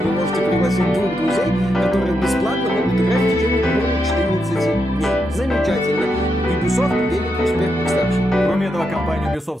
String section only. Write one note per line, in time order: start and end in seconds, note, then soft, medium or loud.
0.05 0.81 B3 medium
0.05 0.81 D4 medium
0.05 0.49 G4 medium
0.51 0.81 F#4 medium
0.82 1.72 B3 medium
0.82 1.71 D4 medium
0.82 1.76 F4 medium
2.39 3.29 B3 medium
2.39 2.85 E4 medium
2.39 2.83 G4 medium
2.86 3.76 E4 medium
2.86 3.76 A4 loud
3.80 4.26 C4 medium
3.80 4.27 E4 medium
3.80 4.27 G4 loud
4.27 5.17 G3 medium
4.27 5.17 C4 soft
4.27 5.21 E4 medium
5.67 6.13 D4 medium
5.67 6.57 F#4 medium
5.67 6.11 A4 medium
6.14 6.58 B3 medium
6.14 6.58 D4 medium
6.14 6.61 G4 medium
6.62 7.51 A3 medium
6.62 7.07 D#4 medium
6.62 7.07 F#4 medium
7.08 7.51 D#4 medium
7.08 7.52 F#4 medium
7.08 7.52 A4 medium
7.53 8.44 D4 medium
7.53 8.44 F#4 medium
7.53 8.44 A4 medium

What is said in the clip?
вы можете пригласить двух друзей, которые бесплатно могут играть в течение, по-моему, 14 дней. Замечательно. Ubisoft верит в успех Extraction. Кроме этого, компания Ubisoft